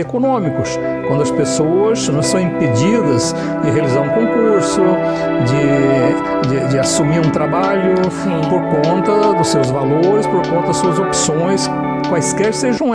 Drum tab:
HH |--------|--------|xxxxxxxx|xxxxxxxx|
BD |--------|--------|o---o---|o---o--o|